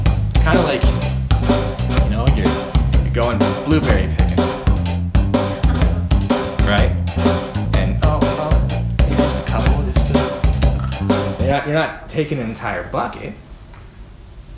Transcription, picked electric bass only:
X:1
M:4/4
L:1/16
Q:"Swing" 1/4=125
K:Ablyd
V:1 name="Picked electric bass" clef=bass
A,,,2 B,,,3 z C,, B,,, C,,2 A,,,4 _C,,2 | C,,2 D,,3 z E,, C,, C,,3 G,,2 z F,, D,, | E,,2 F,,3 z G,, F,,3 G,,4 =E,,2 | F,,2 G,,2 z2 A,,2 F,,3 F,,2 z A,, =A,,, |
B,,,2 A,,,3 z B,,, C,, B,,,2 C,,4 _C,,2 | C,,2 D,,3 z E,, C,, C,,3 G,,3 F,,2 |]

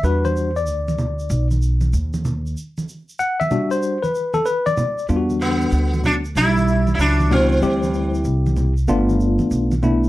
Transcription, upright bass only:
X:1
M:4/4
L:1/16
Q:"Swing 16ths" 1/4=95
K:Em
V:1 name="Upright bass" clef=bass
E,,4 D,,4 B,,,4 ^D,,4 | z16 | E,,4 D,,4 B,,,4 ^C,,4 | D,,4 C,,4 G,,,3 z B,,,4 |]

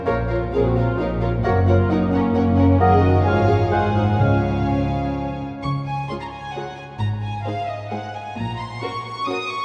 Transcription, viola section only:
X:1
M:3/4
L:1/16
Q:1/4=131
K:Gblyd
V:1 name="Viola section"
B2 F2 A G F2 E2 F2 | G2 F2 E2 D2 D4 | [K:Db] A2 G2 F2 A2 F2 E2 | D8- D2 z2 |
z4 [A,F]4 [A,F]4 | z4 [A,E]4 [A,E]4 | z4 [DG]4 [DG]4 |]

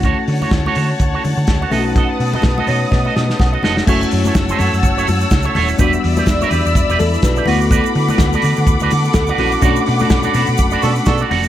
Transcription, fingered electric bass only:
X:1
M:4/4
L:1/16
Q:"Swing 16ths" 1/4=125
K:Bm
V:1 name="Fingered electric bass" clef=bass
D,,2 D,2 D,,2 D,2 D,,2 D, D, D,,2 B,,,2- | B,,,2 B,,2 B,,,2 B,,2 B,,2 B,,2 B,,,2 =F,,,2 | F,,,2 F,,2 F,,,2 F,, F,, F,,, F,,, F,,2 C,,2 ^D,,,2 | E,,,2 E,,2 E,,,2 E,, E,, E,,, E,,, E,,2 B,,,2 D,,2- |
D,,2 D,2 D,,2 D, D, D,, D,, D,2 D,,2 ^A,,,2 | B,,,2 B,,2 B,,,2 B,, B,, F,,,2 B,,2 B,,2 =F,,,2 |]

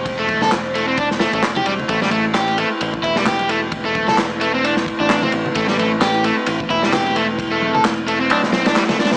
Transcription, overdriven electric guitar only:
X:1
M:4/4
L:1/16
Q:"Swing 16ths" 1/4=131
K:Am
V:1 name="Overdriven electric guitar"
z A,2 A z2 A, C D z A, A, z G G, z | A, G, A, z G2 A, z3 E G, G2 A, z | z A,2 A z2 A, C D z2 D2 C z2 | A, G, A, z G2 A, z3 E G, G2 A, z |
z A,2 A z2 A, C D z C D G, A, D z |]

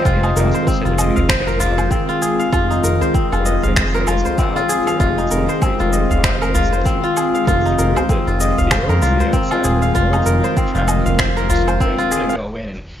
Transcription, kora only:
X:1
M:4/4
L:1/16
Q:"Swing 16ths" 1/4=97
K:Fm
V:1 name="Kora"
F E B c C F e f c B F c C F A f | F E B c C F e f c B F c C F A f | F E B c C F e f c B F c C F A f | F E B c C F e f c B F c C F A f |
F E B c C F e f c B F c C F A f |]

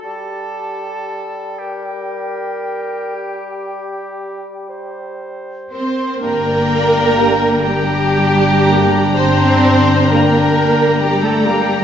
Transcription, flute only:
X:1
M:12/8
L:1/16
Q:3/8=39
K:Gm
V:1 name="Flute"
a6 g12 z4 c'2 | b6 g6 c'4 b4 g a g2 |]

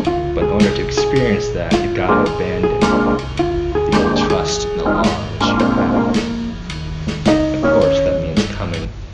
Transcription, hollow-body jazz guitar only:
X:1
M:4/4
L:1/8
Q:"Swing" 1/4=108
K:Bbmix
V:1 name="Hollow-body jazz guitar"
F A2 A2 z F A- | A A2 z F A2 A- | A z3 [Cc] [B,B]2 z | z2 [Ee] [_D_d]2 z3 |]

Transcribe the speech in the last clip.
But in order to experience that, you've got to abandon the old trust in the law which you've had. Of course, that means coming